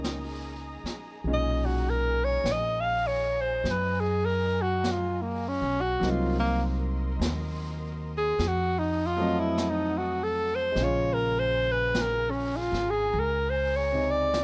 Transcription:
Already playing: C#2 G#3 A#3 C#4 D#4 E4 G#4 D#5 A#5 D#6
0.04 brush sweep, snare, hi-hat pedal
0.83 muted upright bass stroke, snare
1.24 B1 A#2 G#3 C#4 D#5 G#5, brush sweep
1.28 D#4
1.34 D#5
1.66 F#4
1.90 A#4
2.25 C#5
2.44 A#1, brush sweep, snare, hi-hat pedal
2.52 D#5
2.81 F5
3.07 C#5
3.41 C5
3.64 F#2, brush sweep, snare
3.71 B4
4.00 G#4
4.26 A#4
4.62 F#4
4.84 brush sweep, snare, hi-hat pedal
4.91 F4
5.22 A#3
5.48 C#4
5.61 B1
5.81 F#4
6.00 C2 F#3 A#3 C4 A#4 D#5 C6, brush sweep, snare
6.05 D#4
6.10 F4
6.40 A#3
7.20 D#2, brush sweep, snare, hi-hat pedal
8.18 G#4
8.39 F2 A4 F#5 D#6, brush sweep, snare
8.48 F#4
8.79 D#4
9.06 F4
9.17 F#3 A3 C4
9.22 D#5
9.39 E4
9.58 brush sweep, snare, hi-hat pedal
9.70 D#4
9.98 F#4
10.23 A4
10.55 C5
10.72 A#1 G#3
10.76 C#3 G#4 G#5 A#5, brush sweep, snare
10.82 F4 C#5
11.14 A#4
11.39 C5
11.72 B4
11.95 brush sweep, snare, hi-hat pedal
12.02 A#4
12.30 C#4
12.57 F4
12.72 G#1, snare
12.90 G#4
13.14 C#2, brush sweep
13.20 A#4
13.50 C5
13.76 C#5
13.92 C3 D#4
14.11 D5
14.34 brush sweep, snare, hi-hat pedal

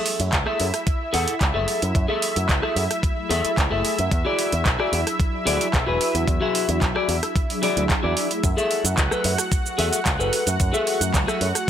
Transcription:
Already playing: E4 G#4 A4 E5
0.06 open hi-hat
0.18 F#2 F#3 A3 E4 G#5, closed hi-hat
0.33 C#2, kick, clap, closed hi-hat
0.46 G#4 A4 E5, cross-stick
0.60 F#2, open hi-hat
0.74 cross-stick, closed hi-hat
0.86 muted clean electric guitar stroke, kick, closed hi-hat
1.13 E2 G#4 A4 F#5, open hi-hat
1.28 closed hi-hat
1.41 C#2, kick, clap, closed hi-hat
1.54 F#1 F#3 A3 E4 G#4 A4 E5
1.68 open hi-hat
1.82 F#2 F#3 A3 E4 F#4, closed hi-hat
1.95 F#2, kick, closed hi-hat
2.08 G#4 A4 E5
2.22 open hi-hat
2.34 F#2 F#3 A3 E4 F#4, closed hi-hat
2.49 C#2, kick, clap, closed hi-hat
2.62 G#4 A4 E5, cross-stick
2.76 F#2, open hi-hat
2.91 cross-stick, closed hi-hat
3.02 muted clean electric guitar stroke, kick, closed hi-hat
3.17 F#3 A3 E4 G#4
3.29 E2 G#4 A4 E5, open hi-hat
3.44 F#3 A3 E4 G#4, muted picked electric bass stroke, closed hi-hat
3.57 C#2, kick, clap, closed hi-hat
3.71 F#1 F#3 A3 E4 G#4 A4 E5 G#5
3.85 open hi-hat
3.99 F#2, closed hi-hat
4.11 E2, kick, closed hi-hat
4.25 F#4 G#4 D5
4.39 open hi-hat
4.52 E2 F#3 D4 E4 G#4, closed hi-hat
4.66 B1, kick, clap, closed hi-hat
4.79 F#4 G#4 D5, cross-stick
4.93 E2, open hi-hat
5.07 cross-stick, closed hi-hat
5.19 muted clean electric guitar stroke, kick, closed hi-hat
5.45 D2 F#4 G#4 D5, open hi-hat
5.61 closed hi-hat
5.74 B1, kick, clap, closed hi-hat
5.86 E1 F#3 D4 E4 F#4 G#4 B4
6.01 open hi-hat
6.15 E2 F#3 D4 E4 F#4, closed hi-hat
6.28 E2, kick, closed hi-hat
6.41 F#4 G#4 E5
6.55 open hi-hat
6.67 E2 F#3 D4 E4 F#4, closed hi-hat
6.82 B1, kick, clap, closed hi-hat
6.95 F#4 G#4 D5, cross-stick
7.08 E2, open hi-hat
7.23 cross-stick, closed hi-hat
7.35 muted clean electric guitar stroke, kick, closed hi-hat
7.50 F#3 D4 E4 G#4, open hi-hat
7.62 F#4 G#4 D5, open hi-hat
7.76 D2 F#3 D4 E4 G#4, closed hi-hat
7.90 kick, clap, closed hi-hat
8.03 E2 F#4 G#4 D5
8.16 F#3 D4 E4 F#4, open hi-hat
8.31 F#3 A3 E4 G#4, closed hi-hat
8.43 F#2 F#4 F#5, kick, closed hi-hat, shaker
8.57 G#4 A4 E5, shaker
8.71 open hi-hat
8.84 F#2 F#3 A3 E4 G#5, closed hi-hat, shaker
8.98 C#2, kick, clap, closed hi-hat, shaker
9.11 G#4 A4 B4, cross-stick, shaker
9.24 F#2, open hi-hat
9.38 cross-stick, closed hi-hat, shaker
9.51 muted clean electric guitar stroke, kick, closed hi-hat, shaker
9.66 shaker
9.78 E2 G#4 A4 E5, open hi-hat
9.93 closed hi-hat, shaker
10.06 C#2, kick, clap, closed hi-hat, shaker
10.19 F#1 F#3 A3 E4 G#4 A4 B4, shaker
10.33 open hi-hat
10.46 F#2 F#3 A3 E4 F#4, closed hi-hat, shaker
10.60 F#2, kick, closed hi-hat, shaker
10.73 G#4 A4 E5, shaker
10.87 open hi-hat
10.99 F#2 F#3 A3 E4 F#4, closed hi-hat, shaker
11.14 C#2, kick, clap, closed hi-hat, shaker
11.27 G#4 A4 E5, cross-stick, shaker
11.41 F#2, open hi-hat
11.55 cross-stick, closed hi-hat, shaker

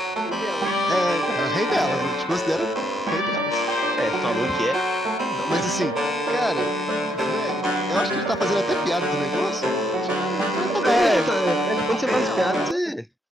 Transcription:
Already playing: F#3 F#4 A4 F#5 F#6
0.15 F#3 A3 A4 A5
0.31 G3 C4 C5 C6
0.61 G3 G4 A#4 D5 G5
0.92 D4 D5 D6
1.07 D3
1.23 G4 C5 G5 G6
1.38 D4 D5 D6
1.53 D3 D4 G4 A#4
1.69 F#3 F#4 F#5
1.86 C4 F#4 A4
1.99 C4 F#4 A4 C5 C6
2.29 A2 F#4 F#5 F#6
2.61 A3 A4 A5
2.75 G2 C4 C5 C6
3.06 G3 G4 A#4 D5 G5
3.36 D4 D5 D6
3.51 A#2
3.67 G4 C5 G5 G6
3.83 D4 D5 D6
3.97 D3 D4 G4 A#4
4.13 F#3 F#4 F#5
4.29 F#4 A4 C5
4.43 C4 C5 C6
4.73 F#3 F#4 F#5 F#6
5.05 A3 A4 A5
5.19 G3 C4 C5 C6
5.50 D3 G3 G4 G5
5.66 C3
5.81 A#3 A#4 D5
5.96 D3 A#3 A#4 D5
6.26 D#3 A#3 A#4 D5
6.41 D3
6.57 D3 F#3 F#4 F#5
6.88 D3 A3 A4 C5
7.18 C3 D3 A3 A4 C5
7.48 F#3 F#4 F#5
7.63 G2 D3 F#3 F#4 F#5
7.95 D3 G3 G4 G5
8.10 C3
8.25 A#3 A#4 D5
8.40 A#2 D3 A#3 A#4 D5
8.70 D#3 A#3 A#4 D5
8.85 D3
9.01 D3 F#3 F#4 F#5
9.32 D3 A3 A4 C5
9.62 A2 C3 A3 A4 C5
9.93 F#3 F#4 F#5
10.08 G2 D3 F#3 F#4 F#5
10.39 D3 G3 G4 G5
10.54 C3
10.69 A#3 A#4 D5
10.84 A#2 D3 A#3 A#4 D5
11.15 D#3 A#3 A#4 D5
11.30 D3
11.46 D3 F#3 F#4 F#5
11.76 D3 A3 A4 C5
12.06 A2 C3 A3 A4 C5
12.37 F#3 F#4 F#5
12.52 G2 D3 F#3 F#4 F#5

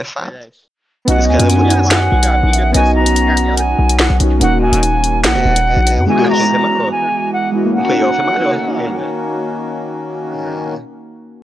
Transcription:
1.05 B1 D#3 B3 C#4 D#4 F#4 D#5 F#5, closed hi-hat
1.10 F#4
1.29 D#2 G#5
1.37 F#2 B3 C#4 D#4, closed hi-hat
1.42 F#4
1.49 F#5, closed hi-hat
1.70 closed hi-hat
1.91 F#5 G#5, finger snap, snare, closed hi-hat
2.12 B1
2.23 closed hi-hat
2.33 F#5
2.43 A#1
2.53 E5, closed hi-hat
2.71 B1 B3 C#4 D#4 D#5 G#5, closed hi-hat
2.77 F#4
2.95 A#5
3.03 B3 C#4 D#4, closed hi-hat
3.08 F#4
3.16 F#5, closed hi-hat
3.37 closed hi-hat
3.57 G#5, closed hi-hat
3.79 B1
3.89 closed hi-hat
3.99 F#5, finger snap, snare
4.10 B1
4.18 B1 B3 C#4 D#4, closed hi-hat
4.23 F#4
4.39 D#1 A#3 C#4 D#4 F#5, closed hi-hat
4.44 F#4
4.62 G#5
4.70 D#1 A#3 C#4 D#4, closed hi-hat
4.75 F#4
4.83 closed hi-hat
5.04 closed hi-hat
5.24 A#1 F#5, finger snap, snare, closed hi-hat
5.35 D#1
5.45 D#1
5.56 closed hi-hat
5.77 A#1
5.87 closed hi-hat
5.97 F#2
6.06 E3 G#3 B3 E4 G#5
6.11 F#4
6.29 A#5
6.37 G#3 B3 E4
6.42 F#4
6.91 G#5
7.33 F#5
7.51 G#3 B3 E4
7.56 F#4
7.64 A#3
7.71 D#3 A#3 C#4 F#4 F#5
7.78 D#4
7.85 F#4

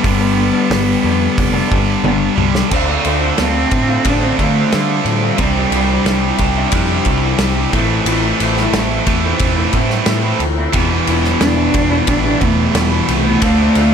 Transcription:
Already playing: B3
0.03 G1 G2 D3 G3 B3 D4, kick, open hi-hat
0.20 D3 G3 B3 D4
0.53 D3 G3 B3 D4
0.71 G1, snare, open hi-hat
1.03 F2 D3 G3 B3 D4
1.38 F1, kick, open hi-hat
1.53 D3 G3 B3 D4
1.68 G1 G2 D3 G3, kick
2.02 G1 G2 D3 G3 B3 D4, high tom
2.36 C2 G2 D3 G3, mid tom
2.55 snare
2.70 D2 D3 A3 C4 F4, kick, crash
2.75 D4
2.89 A3 C4 F4
3.05 D2 D3 A3 C4 F4, ride
3.38 D2 D3 A3 C4 F4, snare, ride
3.56 A3 C4 F4
3.71 A2, muted clean electric guitar stroke, kick, ride
3.88 A3 C4 F4
4.05 A1 D3 A3, kick, ride
4.09 D4
4.22 A3 C4 F4
4.39 D3 A3 C4 F4, kick, ride
4.72 D3 G3 A3 C4 F4, snare, ride
4.89 A3 C4 F4
5.05 A2 G3, ride
5.23 A3 C4 F4
5.37 C2 C3 E3 G3 C4 D4, kick, ride
5.42 E4
5.56 G3 D4 E4
5.72 C2 E3 G3 D4, ride
5.76 E4
6.05 C2 C3 E3 G3 D4 E4, snare, ride
6.24 G3 D4 E4
6.38 C2, muted clean electric guitar stroke, kick, ride
6.57 G3 D4 E4
6.71 F2 C3 G3 C4, kick, ride
6.91 G3 D4 E4
7.05 C2 E3 G3 D4 E4, kick, ride
7.39 C2 C3 E3 G3 D4 E4, snare, ride
7.55 G3 D4 E4
7.72 A1 A2 E3 A3 C4 E4, kick, ride
7.77 A3
7.90 A3 C4 E4
8.05 A1 A2 E3 A3 C4 E4, ride
8.23 A3 C4 E4
8.40 A1 E3 A3 C4 E4, ride
8.57 snare
8.73 A1 A2 E3 A3 C4 E4, snare, ride
8.90 A3 C4 E4
9.06 E2 A2 E3 A3, muted clean electric guitar stroke, kick, ride
9.23 A3 C4 E4
9.39 E1, kick, ride
9.57 A3 C4 E4
9.73 A2 E3 A3 C4 E4, kick, ride
9.90 snare
10.05 A2 E3 A3 C4 E4, snare, ride
10.23 A3 C4 E4
10.40 D2, ride
10.57 A3 C4 E4
10.72 E1 E2 B2 E3 G3 B3 E4, kick, ride
10.77 E3
10.89 G3 B3 E4
11.07 E1 E3 G3 B3 E4, ride
11.24 snare
11.41 E1 E3 G3 B3 D4 E4, snare, ride
11.57 G3 B3 E4
11.73 E1, muted clean electric guitar stroke, kick, ride
11.90 G3 B3 E4
12.07 A1 E2 B2 E3 D4, kick, ride
12.24 G3 B3 E4
12.28 D4
12.39 E1 E3 G3 B3 E4, kick, ride
12.44 A3
12.73 E1 E3 G3 B3 E4, snare, ride
12.91 G3 B3 E4
13.09 C2 A3, ride
13.25 G3 B3 E4
13.41 D2 D3 A3 C4 D4 F4, kick, ride
13.59 A3 C4 F4
13.74 D2 D3 A3 C4 F4, ride

